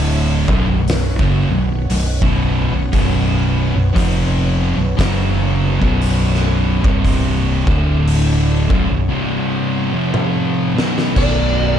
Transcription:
Already playing: D1 D2 A2 D3 A3 E4
0.48 B0 B1 F#2 B3 C#5 F#5, kick
0.67 B0 B1 F#2
0.88 snare, open hi-hat
1.19 F#1 F#2 C#3, kick
1.50 B0 B1 F#2
1.90 B0 B1 F#2, open hi-hat
2.22 B0 B1 F#2 B2, kick
2.72 B0 B1 F#2
2.92 B0 B1 F#2 B2, kick, open hi-hat
3.75 B0 B1 F#2
3.94 F1 F2 C3 F3, kick, open hi-hat
4.77 B0 B1 F#2
4.97 F#1 F#2 C#3 F#3, kick, snare, open hi-hat
5.80 B0 B1 F#2 B2, kick
6.02 open hi-hat
6.34 snare
6.83 C1 C2 G2 C3, kick
7.05 kick, open hi-hat
7.67 D1 D2 A2 D3 A3 E4, kick
8.08 open hi-hat
8.69 B0 B1 F#2 B3 C#5 F#5, kick
8.90 B0 B1 F#2
9.10 C2 G2 C3
9.94 F2 C3 F3
10.14 high tom
10.77 B1 F#2 B2, snare
10.98 snare
11.16 B0 B1 F#2 B2 F#3 B3 F#4 D5, kick, crash
11.20 D4

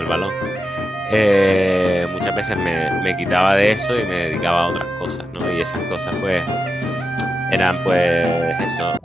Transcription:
Already playing: C3
0.06 C5, frame drum
0.24 C5, frame drum
0.30 A#4
0.36 C5
0.41 frame drum
0.45 D5
0.56 D#5 F5
0.63 D#5
0.78 frame drum
0.94 F5, frame drum
1.13 C3 D#5, frame drum
1.30 C5
1.49 D5, frame drum
1.66 D#5
1.84 D5, frame drum
1.88 D5
2.02 D#5, frame drum
2.20 F5, frame drum
2.36 G5
2.55 A5, frame drum
2.72 G5
2.76 G5
2.91 frame drum
3.08 F5, frame drum
3.26 D#5, frame drum
3.62 D5, frame drum
3.79 F5
3.83 D#5
3.98 D5, frame drum
4.07 D#5
4.16 D5, frame drum
4.32 C5 D5, frame drum
4.51 frame drum
4.69 frame drum
4.87 frame drum
5.04 frame drum
5.24 frame drum
5.39 C3 D#5, riq, frame drum
5.58 C5, riq
5.75 D5, riq, frame drum
5.95 D#5
6.12 D5, riq, frame drum
6.29 D#5, frame drum
6.46 F5, riq, frame drum
6.65 D5, riq
6.81 D#5, riq, frame drum
7.01 G5
7.18 riq, frame drum
7.37 frame drum
7.53 F5, riq, frame drum
7.70 D#5, riq
7.88 F5, riq, frame drum
8.05 G5
8.24 F5, riq, frame drum
8.40 G5, frame drum
8.59 A5, riq, frame drum
8.76 F5, frame drum
8.94 riq

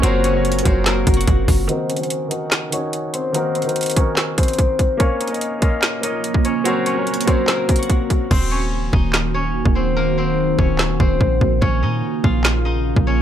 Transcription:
Already playing: C#3 A#3 D#4 F4 D#5 F5
0.02 F#1 F#3 C4 F#4 A#4 C5 C#5, closed hi-hat
0.24 C#4 C#5, closed hi-hat
0.33 F#3 F#4 A#4 C#5
0.45 closed hi-hat
0.52 closed hi-hat
0.59 closed hi-hat
0.63 F#1 F#3 C4 F#4 A#4 C5 C#5, kick, closed hi-hat
0.86 A#3 A#4, snare, clap, closed hi-hat
1.07 F#1, kick, closed hi-hat
1.14 F#4 F#5, closed hi-hat
1.21 closed hi-hat
1.27 F#1, kick, closed hi-hat
1.48 F#1, kick, open hi-hat
1.68 D#3 C4 D#4 F#4 A#4 C5, closed hi-hat
1.89 C#4 C#5, closed hi-hat
1.97 D#3 D#4 F#4, closed hi-hat
2.01 C5, closed hi-hat
2.10 closed hi-hat
2.28 D#3 D#4 F#4 A#4 D#5, closed hi-hat
2.51 snare, clap, closed hi-hat
2.70 D#3 C#4 D#4 F#4 C#5, closed hi-hat
2.93 closed hi-hat
3.13 C4 C5, closed hi-hat
3.33 D#3 A#3 D#4 F#4 A#4, closed hi-hat
3.55 C4 C5, closed hi-hat
3.62 D#3 D#4, closed hi-hat
3.66 F#4 A#4, closed hi-hat
3.76 closed hi-hat
3.81 closed hi-hat
3.83 closed hi-hat
3.86 closed hi-hat
3.90 closed hi-hat
3.91 closed hi-hat
3.95 D#3 C#4 D#4 F#4 A#4 C#5, kick, closed hi-hat
4.17 snare, clap, closed hi-hat
4.38 C4 C5, kick, closed hi-hat
4.43 closed hi-hat
4.48 closed hi-hat
4.53 closed hi-hat
4.59 kick, closed hi-hat
4.79 kick, closed hi-hat
4.97 C#3 A#3 C#4 F4 A#4 C#5 F5, kick, closed hi-hat
5.21 D#4 D#5, closed hi-hat
5.28 A#3 A#4 C#5, closed hi-hat
5.32 D#5, closed hi-hat
5.41 closed hi-hat
5.60 A#3 F4 A#4 C#5 D#5 F5, kick, closed hi-hat
5.82 snare, clap, closed hi-hat
6.01 A#3 D#4 A#4 C#5 D#5, closed hi-hat
6.24 closed hi-hat
6.34 kick
6.45 C#4 C#5, closed hi-hat
6.64 F#3 C4 F#4 A#4 C5 C#5, closed hi-hat
6.86 C#4 C#5, closed hi-hat
6.95 F#3 F#4 A#4 C#5
7.07 closed hi-hat
7.14 closed hi-hat
7.21 closed hi-hat
7.25 F#3 C4 F#4 A#4 C5 C#5, kick, closed hi-hat
7.48 A#3 A#4, snare, clap, closed hi-hat
7.69 kick, closed hi-hat
7.76 F#4 F#5, closed hi-hat
7.83 closed hi-hat
7.90 kick, closed hi-hat
8.10 kick, closed hi-hat
8.31 D#1 D#3 A#3 C4 F#4 C5, kick, crash
8.51 C#4 C#5
8.93 D#1 D#4 D#5, kick
9.13 snare, clap
9.34 C#4 C#5
9.65 D#1, kick
9.75 C4 C5
9.96 A#3 A#4
10.18 C4 C5
10.59 D#1 C#4 C#5, kick
10.79 snare, clap
11.00 D#1 C4 C5, kick
11.21 A#1, kick
11.41 A#1, kick
11.61 A#1 C#3 C#4 F4 C#5, kick
11.83 A#2 D#4 D#5
12.24 A#1 F4 F5, kick
12.44 snare, clap
12.65 D#4 D#5
12.96 A#1, kick
13.07 C#4 C#5

